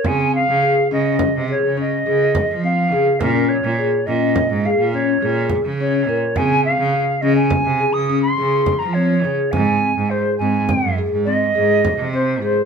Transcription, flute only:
X:1
M:11/8
L:1/16
Q:1/4=104
K:Db
V:1 name="Flute"
a2 f4 e4 d2 e6 f4 | B2 d4 e4 f2 d4 z2 d4 | a2 f4 e a4 e'2 c'4 b d4 | a4 c2 a4 z2 e6 c2 c2 |]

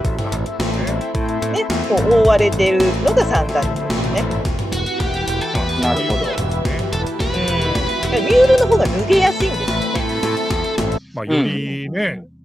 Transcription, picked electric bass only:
X:1
M:4/4
L:1/8
Q:1/4=109
K:Em
V:1 name="Picked electric bass" clef=bass
A,,, A,,, A,,, A,,, A,, A,, E,, A,,, | A,,, A,,, A,,, A,,, A,,, A,,, A,,, A,,, | E,,, E,,, E,,, E,,, E,, E,, B,,, E,,, | E,,, E,,, E,,, E,,, E,,, E,,, E,,, E,,, |
A,,, A,,, A,,, A,,, A,, A,, E,, A,,, |]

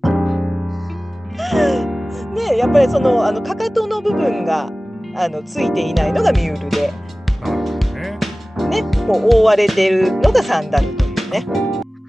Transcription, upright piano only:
X:1
M:4/4
L:1/8
Q:"Swing 16ths" 1/4=81
K:Gphr
V:1 name="Upright piano"
[F,,A,CDG]3 z [E,,G,B,DF]2 z [E,,G,B,DF] | [G,B,DF]3 [G,B,DEF]3 z [G,B,DF] | [F,,A,CDG]3 z [E,,G,B,DF]2 z [E,,G,B,DF] | [G,B,DF]3 [G,B,DF]3 z [G,B,DF] |]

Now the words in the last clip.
ねやっぱりそのあのかかとの部分があのついていないのがミュールで、なるほどね。ね、こう覆われてるのがサンダルというね。